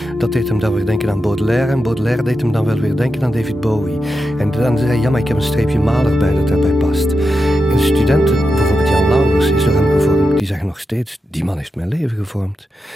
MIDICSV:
0, 0, Header, 1, 4, 480
1, 0, Start_track
1, 0, Key_signature, -1, "minor"
1, 0, Tempo, 500000
1, 9983, End_track
2, 0, Start_track
2, 0, Title_t, "Synth texture"
2, 0, Program_c, 0, 99
2, 4517, Note_on_c, 0, 69, 78
2, 9983, Note_off_c, 0, 69, 0
2, 9983, End_track
3, 0, Start_track
3, 0, Title_t, "Analog synth pad"
3, 0, Program_c, 1, 89
3, 0, Note_on_c, 1, 60, 79
3, 0, Note_on_c, 1, 62, 80
3, 0, Note_on_c, 1, 65, 62
3, 0, Note_on_c, 1, 69, 77
3, 4813, Note_on_c, 1, 67, 70
3, 5125, Note_off_c, 1, 65, 0
3, 9983, Note_off_c, 1, 60, 0
3, 9983, Note_off_c, 1, 62, 0
3, 9983, Note_off_c, 1, 67, 0
3, 9983, Note_off_c, 1, 69, 0
3, 9983, End_track
4, 0, Start_track
4, 0, Title_t, "Synth drone"
4, 0, Program_c, 2, 95
4, 0, Note_on_c, 2, 38, 67
4, 0, Note_on_c, 2, 50, 63
4, 9983, Note_off_c, 2, 38, 0
4, 9983, Note_off_c, 2, 50, 0
4, 9983, End_track
0, 0, End_of_file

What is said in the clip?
Dat deed hem dan weer denken aan Baudelaire en Baudelaire deed hem dan wel weer denken aan David Bowie. En dan zei hij, ja maar ik heb een streepje maler bij dat daarbij past. En studenten, bijvoorbeeld Jan Lauwers, is door hem gevormd. Die zeggen nog steeds, die man heeft mijn leven gevormd.